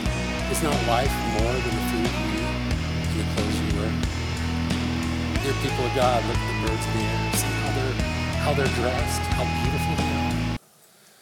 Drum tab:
CC |x-------|--------|x-------|--------|
RD |-xxxxxxx|xxxxxxxx|-xxxxxxx|xxxxxxxx|
SD |--o---o-|--o---o-|--o---o-|--o---o-|
BD |o--oo---|o--oo---|o--oo---|o--ooo--|